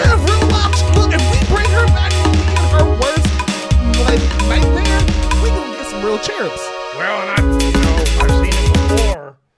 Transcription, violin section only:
Already playing: F#4 G#4 B4 D#5
3.48 F#4 A#4 C#5
7.38 C#4 E4 G#4 B4

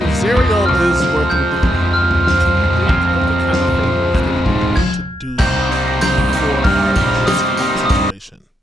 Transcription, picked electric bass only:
Already playing: G2
0.37 F2
0.69 C2
1.63 F2
2.90 F2
4.15 F2
4.46 G#2
5.40 C2
6.19 C2
6.65 G2
6.97 A#1
7.91 G2

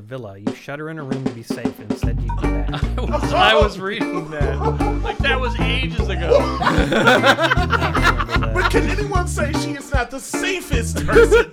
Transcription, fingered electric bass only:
2.04 G1
2.44 G1
2.83 A#1
4.41 D2
4.81 G1
5.20 A1
5.61 A1
6.00 C2
7.58 E2
7.98 F1
8.36 G1
8.76 G1
9.16 D2
10.73 E2
11.13 G1

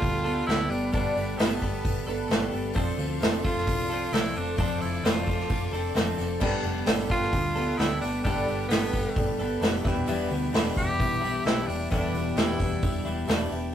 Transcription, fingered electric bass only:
0.02 D2
0.47 D2
0.69 G1
0.94 G1
1.16 G1
1.38 G1
1.62 G1
1.84 G1
2.06 G1
2.29 G1
2.52 G1
2.76 F1
2.98 D2
3.21 F1
3.44 F1
3.67 C2
4.12 C2
4.35 F1
4.59 F1
4.82 F1
5.04 F1
5.27 F1
5.49 F1
5.71 F1
5.95 F1
6.18 F1
6.41 G1
6.63 F1
6.86 G1
7.10 G1
7.33 D2
7.78 D2
8.01 G1
8.24 G1
8.47 G1
8.69 G1
8.93 G1
9.16 G1
9.38 G1
9.61 F1
9.85 E1
10.07 E1
10.30 D2
10.53 E1
10.76 E1
10.99 B1
11.45 B1
11.68 E1
11.91 E1
12.13 E1
12.36 E1
12.60 E1
12.83 E1
13.05 E1
13.28 E1
13.51 E1

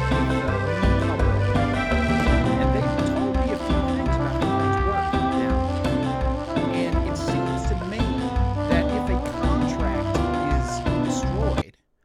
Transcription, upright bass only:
Already playing: C2
0.47 G2
0.83 G2
1.20 G1
1.91 D2
2.26 D2
2.62 C2
2.98 G2
3.34 E2
3.70 E2
4.06 C2
4.42 G2
4.78 E2
5.14 E2
5.49 F2
5.85 C2
6.21 A2
6.58 A2
6.93 F2
7.29 C2
7.64 A2
8.00 A2
8.36 G2
8.72 D2
9.07 B2
9.44 B2
9.79 G2
10.16 D2
10.51 B2
10.87 B2
11.23 C2

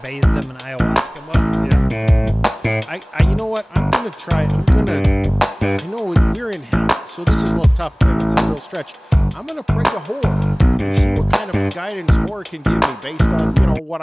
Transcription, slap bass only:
0.23 A1
0.80 A1
1.35 A1
1.72 C2
1.90 A2
2.28 A1
2.64 A2
3.20 G1
3.76 G1
4.31 G1
4.68 B1
4.87 G2
5.25 G1
5.61 G2
6.16 A1
6.73 A1
7.27 A1
8.01 A1
9.12 G1
9.69 G1
10.23 G1
10.61 B1
10.79 G2
11.17 G1
11.54 G2
12.09 A1
12.65 A1
13.20 A1
13.57 C2
13.76 A2

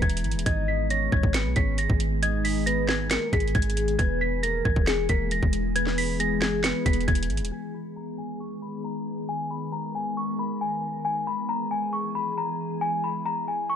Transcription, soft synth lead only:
0.46 D#5
0.90 C#5
1.35 B4
1.56 C#5
2.22 D#5
2.66 B4
3.11 A#4
3.33 G#4
3.99 B4
4.43 A#4
4.88 G#4
5.10 A#4
5.76 B4
6.20 G#4
6.64 B4

